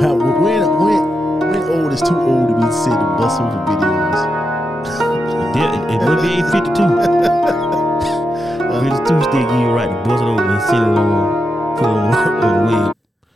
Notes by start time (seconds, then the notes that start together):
Already playing: D#2 A#2 F4 G#4 A#4
0.19 D#2 A#2 D#4
0.28 D#4
0.35 D#4
0.44 D#4
0.51 D#4
0.58 D#4
0.65 D#4
0.73 D#4
0.81 D#4
0.87 D#4
0.94 D#4
1.41 F#4
2.01 F4
2.62 D#4
2.91 C#4
3.22 C4
3.67 D#4
3.82 F#4
4.13 G#4
5.00 A#4
5.60 G#4
6.07 F#4
6.52 F4
6.82 F4
6.88 F4
6.97 F4
7.06 F4
7.12 F4
7.19 F4
7.27 F4
7.37 D#2 A#2
7.43 D#4
8.60 F#4
8.91 G#4
9.05 A#4
9.21 C5
9.35 C#5
9.49 D#5
10.09 G#4
10.38 F#4
10.68 F4
10.96 D#4
11.77 A#4
11.84 G#4
12.12 F#4
12.42 F4
12.72 D#4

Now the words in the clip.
How, when when when old is too old to be said to bust over videos? It, it, it must be eight fifty two. Fifty two still give you right to bust it over and send it on, put it on the on the web.